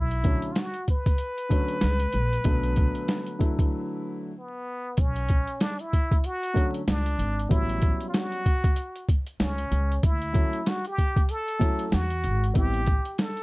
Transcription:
Already playing: upright bass B1, muted trumpet E4
0.11 closed hi-hat
0.23 upright piano D3 F#3 A3 C#4, kick, closed hi-hat
0.42 closed hi-hat
0.52 muted trumpet F4, closed hi-hat
0.56 muted trumpet F#4, snare
0.74 closed hi-hat
0.88 muted trumpet B4, kick, closed hi-hat
1.06 kick, closed hi-hat
1.18 closed hi-hat
1.38 closed hi-hat
1.49 upright piano D3 F#3 A3 C#4, kick, closed hi-hat
1.68 closed hi-hat
1.81 upright bass C#2, snare, closed hi-hat
2.00 closed hi-hat
2.13 upright bass A#1, closed hi-hat
2.33 closed hi-hat
2.44 upright bass B1, upright piano D3 F#3 A3 B3, kick, closed hi-hat
2.63 closed hi-hat
2.76 kick, closed hi-hat
2.95 closed hi-hat
3.08 snare, closed hi-hat
3.26 closed hi-hat
3.39 upright piano D3 F#3 A3 E4, kick, closed hi-hat
3.59 kick, closed hi-hat
4.37 muted trumpet B3
4.97 upright bass B1, muted trumpet C#4, kick, closed hi-hat
5.16 closed hi-hat
5.29 kick, closed hi-hat
5.47 closed hi-hat
5.61 muted trumpet D4, snare, closed hi-hat
5.79 muted trumpet E4, closed hi-hat
5.93 kick, closed hi-hat
6.11 kick, closed hi-hat
6.24 muted trumpet F#4, closed hi-hat
6.43 closed hi-hat
6.54 upright piano D3 F#3 A3 C#4, kick, closed hi-hat
6.74 closed hi-hat
6.88 upright bass C#2, muted trumpet D4, snare, closed hi-hat
7.06 closed hi-hat
7.19 upright bass G#1, closed hi-hat
7.39 closed hi-hat
7.49 upright bass A1, upright piano F#3 G3 B3 C#4, muted trumpet E4, kick, closed hi-hat
7.69 closed hi-hat
7.82 kick, closed hi-hat
8.00 closed hi-hat
8.08 muted trumpet F4
8.14 muted trumpet F#4, snare, closed hi-hat
8.32 closed hi-hat
8.46 kick, closed hi-hat
8.64 kick, closed hi-hat
8.76 closed hi-hat
8.96 closed hi-hat
9.09 kick, closed hi-hat
9.27 closed hi-hat
9.40 upright bass C#2, muted trumpet C#4, snare, closed hi-hat
9.58 closed hi-hat
9.71 upright bass C#2, closed hi-hat
9.92 closed hi-hat
10.03 upright bass D2, muted trumpet E4, kick, closed hi-hat
10.22 closed hi-hat
10.33 upright piano F#3 A3 C#4 E4, kick, closed hi-hat
10.53 closed hi-hat
10.66 muted trumpet F#4, snare, closed hi-hat
10.85 muted trumpet G4, closed hi-hat
10.98 kick, closed hi-hat
11.16 kick, closed hi-hat
11.29 muted trumpet A4, closed hi-hat
11.48 closed hi-hat
11.59 upright piano F#3 A3 C#4 E4, kick, closed hi-hat
11.79 closed hi-hat
11.92 upright bass E2, muted trumpet F#4, snare, closed hi-hat
12.10 closed hi-hat
12.24 upright bass G#1, closed hi-hat
12.44 closed hi-hat
12.54 upright bass A1, upright piano G3 B3 C4 E4, muted trumpet G4, kick, closed hi-hat
12.74 closed hi-hat
12.86 kick, closed hi-hat
13.05 closed hi-hat
13.18 muted trumpet A4, snare, closed hi-hat
13.37 closed hi-hat

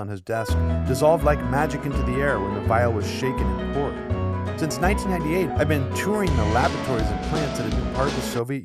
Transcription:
0.35 clean electric guitar B4
0.48 clean electric guitar E2 B2, steel-string acoustic guitar E2 B2 E3 G#3 B3 E4, upright bass E2
0.69 clean electric guitar E2 B2 E5, steel-string acoustic guitar G#3 B3 E4
0.74 steel-string acoustic guitar E3
0.84 clean electric guitar E2 C#3, steel-string acoustic guitar E2 B2 E3 G#3 B3 E4
1.06 clean electric guitar E2 C#3, steel-string acoustic guitar G#3 B3 E4, muted upright bass stroke
1.11 steel-string acoustic guitar E3
1.19 upright bass B1, clean electric guitar E2 B2 C#5, steel-string acoustic guitar E3 G#3 B3
1.24 steel-string acoustic guitar E4
1.41 clean electric guitar E2 B2 B4, steel-string acoustic guitar B3 E4
1.45 steel-string acoustic guitar E3 G#3
1.56 steel-string acoustic guitar E2 B2 E3 G#3 B3 E4, clean electric guitar E2 C#3
1.78 clean electric guitar E2 C#3, steel-string acoustic guitar E3 G#3 B3 E4, muted upright bass stroke
1.91 upright bass B1, steel-string acoustic guitar B2 D#3 A3 B3 F#4, clean electric guitar B2 F#3 C#5
2.14 clean electric guitar B2 F#3, steel-string acoustic guitar A3 B3 F#4
2.27 steel-string acoustic guitar B2 D#3 A3 B3 F#4, clean electric guitar B2 G#3 B4
2.50 clean electric guitar B2 G#3 A4, steel-string acoustic guitar B3 F#4, muted upright bass stroke
2.54 steel-string acoustic guitar A3
2.63 upright bass F#2, clean electric guitar B2 F#3, steel-string acoustic guitar D#3 A3 B3 F#4
2.86 clean electric guitar B2 F#3, steel-string acoustic guitar A3 B3 F#4
3.00 steel-string acoustic guitar B2 D#3 A3 B3 F#4, clean electric guitar B2 G#3
3.23 clean electric guitar B2 G#3 B4, steel-string acoustic guitar A3 B3 F#4, muted upright bass stroke
3.37 upright bass B1, steel-string acoustic guitar B2 D#3 A3 B3 F#4, clean electric guitar B2 F#3
3.59 clean electric guitar B2 F#3 D#5, steel-string acoustic guitar A3 B3 F#4
3.73 steel-string acoustic guitar B2 D#3 A3 B3 F#4, clean electric guitar B2 G#3
3.96 clean electric guitar B2 G#3, steel-string acoustic guitar A3 B3 F#4, muted upright bass stroke
4.10 upright bass F#2, clean electric guitar B2 F#3 C#5, steel-string acoustic guitar D#3 A3 B3 F#4
4.32 clean electric guitar B2 F#3 B4, steel-string acoustic guitar A3 B3 F#4
4.46 steel-string acoustic guitar B2 D#3 A3 B3 F#4, clean electric guitar B2 G#3 D#5
4.68 clean electric guitar B2 G#3 C#5, steel-string acoustic guitar A3 B3 F#4, muted upright bass stroke
4.82 upright bass B1, steel-string acoustic guitar B2 D#3 A3 B3 F#4, clean electric guitar B2 F#3 B4
5.04 clean electric guitar B2 F#3, steel-string acoustic guitar A3 B3 F#4
5.20 clean electric guitar B2 G#3, steel-string acoustic guitar B2 D#3 A3 B3 F#4
5.41 clean electric guitar B2 G#3, steel-string acoustic guitar A3 B3 F#4, muted upright bass stroke
5.50 clean electric guitar F#5
5.55 upright bass F#2, clean electric guitar B2 F#3 D#5, steel-string acoustic guitar D#3 A3 B3 F#4
5.77 clean electric guitar B2 F#3 C#5, steel-string acoustic guitar B3 F#4
5.81 steel-string acoustic guitar A3
5.91 clean electric guitar B2 G#3 B4, steel-string acoustic guitar B2 D#3 A3 B3 F#4
6.14 clean electric guitar B2 G#3, steel-string acoustic guitar A3 B3 F#4, muted upright bass stroke
6.27 upright bass E2, clean electric guitar E2 B2 B4, steel-string acoustic guitar E2 B2 E3 G#3 B3 E4, kick, snare, crash
6.49 clean electric guitar E2 B2, steel-string acoustic guitar E3 G#3 B3 E4, snare
6.56 snare
6.63 steel-string acoustic guitar E2 B2 E3 G#3 B3 E4, clean electric guitar E2 C#3 C#5, snare, hi-hat pedal
6.85 clean electric guitar E2 C#3 E5, steel-string acoustic guitar E3 G#3 B3 E4, muted upright bass stroke, snare
6.99 upright bass B1, clean electric guitar E2 B2 F#5, steel-string acoustic guitar E3 G#3 B3 E4, kick, snare
7.21 clean electric guitar E2 B2, steel-string acoustic guitar E3 G#3 B3 E4, snare
7.35 clean electric guitar E2 C#3 E5, steel-string acoustic guitar E2 B2 E3 G#3 B3 E4, snare, hi-hat pedal
7.57 clean electric guitar E2 C#3, steel-string acoustic guitar E3 G#3 B3 E4, muted upright bass stroke, snare
7.71 upright bass B1, clean electric guitar B2 F#3 D#5, steel-string acoustic guitar B2 D#3 A3 B3 F#4, kick, snare
7.94 clean electric guitar B2 F#3 B4, steel-string acoustic guitar A3 B3 F#4, snare
8.00 snare
8.07 clean electric guitar B2 G#3 C#5, steel-string acoustic guitar B2 D#3 A3 B3 F#4, snare, hi-hat pedal
8.30 clean electric guitar B2 G#3 B4, steel-string acoustic guitar A3 B3 F#4, muted upright bass stroke, snare

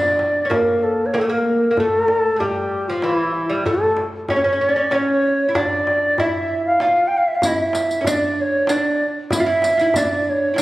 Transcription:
Already playing: oud D4, ney D5
0.19 darbuka tek
0.45 oud C#4
0.50 oud A#3, ney A#4, darbuka dum
0.83 ney A4
1.06 ney C#5
1.14 oud A#3, ney A4, darbuka tek
1.21 oud A3
1.28 oud A#3, ney A#4
1.71 oud A#3
1.77 oud A3, ney A4, darbuka dum
2.08 darbuka tek
2.36 oud G3 A3, ney G4, darbuka dum
2.88 oud F3, ney F4
3.02 oud E3, ney E4, darbuka tek
3.50 oud G3
3.66 oud A3, ney A4, darbuka dum
3.97 darbuka tek
4.29 oud C#4, ney C#5, darbuka dum
4.36 oud C#4
4.44 oud C#4
4.53 oud C#4
4.61 oud C#4, ney D5
4.69 oud C#4
4.76 oud C#4
4.91 oud C#4, ney C#5, darbuka tek
5.49 oud E4
5.55 oud D4, ney D5, darbuka dum
5.87 darbuka tek
6.18 oud E4, ney E5, darbuka dum
6.49 darbuka ka
6.66 ney F5
6.80 oud F4, ney F5, darbuka tek
7.07 ney G5, darbuka ka
7.17 ney F5
7.27 ney E5
7.35 ney F5
7.42 oud E4, riq, darbuka dum
7.46 ney E5
7.73 riq, darbuka tek
7.91 riq
8.01 oud C#4, darbuka dum
8.07 oud D4, ney D5, riq
8.41 ney C#5
8.67 oud D4, riq, darbuka tek
8.71 ney D5
9.30 oud E4, ney E5, riq, darbuka dum
9.40 oud F4
9.46 oud E4
9.62 riq, darbuka tek
9.77 oud E4 F4, riq
9.94 oud D4, ney D5, riq, darbuka dum
10.30 ney C#5
10.54 oud E4, darbuka tek
10.58 oud D4, riq

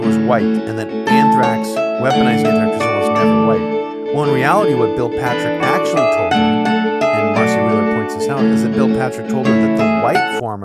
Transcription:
0.02 steel-string acoustic guitar C#3 E3 A3 C#4 F#4
0.38 steel-string acoustic guitar E3 A3 C#4 F#4
0.55 steel-string acoustic guitar A3 C#4 F#4
0.89 steel-string acoustic guitar A3 C#4 F#4
1.07 steel-string acoustic guitar C#3 E3 A3 C#4, resonator guitar played with a steel bar A4
1.11 steel-string acoustic guitar F#4
1.43 steel-string acoustic guitar E3 A3 C#4 F#4, resonator guitar played with a steel bar C#5
1.61 steel-string acoustic guitar A3 C#4 F#4
1.76 resonator guitar played with a steel bar E5
1.95 steel-string acoustic guitar A3 C#4 F#4
2.10 steel-string acoustic guitar D3 E3, resonator guitar played with a steel bar F#5
2.14 steel-string acoustic guitar A3 D4 A4
2.45 steel-string acoustic guitar E3 A3, resonator guitar played with a steel bar E5
2.49 steel-string acoustic guitar D4 A4
2.66 steel-string acoustic guitar A3 D4 A4
2.80 pedal steel guitar F#4, resonator guitar played with a steel bar D5
3.01 steel-string acoustic guitar A3 D4 A4
3.15 steel-string acoustic guitar D3, pedal steel guitar A4, resonator guitar played with a steel bar D5
3.20 steel-string acoustic guitar E3 A3 D4 A4
3.53 steel-string acoustic guitar E3 A3 D4 A4
3.71 steel-string acoustic guitar A3 D4 A4
4.06 steel-string acoustic guitar A3 D4 A4
4.23 steel-string acoustic guitar E3 B3 D4 A4
4.58 steel-string acoustic guitar E3 B3 D4 A4
4.76 steel-string acoustic guitar B3 D4 A4
5.11 steel-string acoustic guitar B3 D4 A4
5.26 steel-string acoustic guitar E3, pedal steel guitar D4, resonator guitar played with a steel bar B4
5.30 steel-string acoustic guitar B3 D4 A4
5.60 steel-string acoustic guitar E3, pedal steel guitar F#4, resonator guitar played with a steel bar D5
5.65 steel-string acoustic guitar B3 D4 A4
5.81 steel-string acoustic guitar B3 D4 A4
5.96 pedal steel guitar G#4, resonator guitar played with a steel bar E5
6.17 steel-string acoustic guitar B3 D4 A4
6.31 steel-string acoustic guitar B2 F#3 A3 D4 A4, pedal steel guitar A4, resonator guitar played with a steel bar F#5
6.65 steel-string acoustic guitar F#3 A3 D4, pedal steel guitar A4, resonator guitar played with a steel bar F#5
6.69 steel-string acoustic guitar A4
6.84 steel-string acoustic guitar A3 D4 A4
7.01 pedal steel guitar G#4, resonator guitar played with a steel bar E5
7.18 steel-string acoustic guitar A3 D4 A4
7.34 steel-string acoustic guitar B2 F#3 A3 D4 A4, resonator guitar played with a steel bar D5
7.38 pedal steel guitar F#4
7.69 steel-string acoustic guitar F#3 A3 D4 A4
7.86 steel-string acoustic guitar A3 D4 A4
8.20 steel-string acoustic guitar A3 D4 A4
8.37 steel-string acoustic guitar C#3 E3 A3 C#4 F#4
8.72 steel-string acoustic guitar E3 A3 C#4 F#4
8.88 steel-string acoustic guitar A3 C#4 F#4
9.24 steel-string acoustic guitar A3 C#4 F#4
9.43 steel-string acoustic guitar C#3 E3 A3 C#4 F#4, pedal steel guitar E4, resonator guitar played with a steel bar C#5
9.78 steel-string acoustic guitar E3 A3 C#4 F#4, pedal steel guitar G#4, resonator guitar played with a steel bar E5
9.95 steel-string acoustic guitar A3 C#4 F#4
10.15 pedal steel guitar A4, resonator guitar played with a steel bar F#5
10.31 steel-string acoustic guitar A3 C#4 F#4

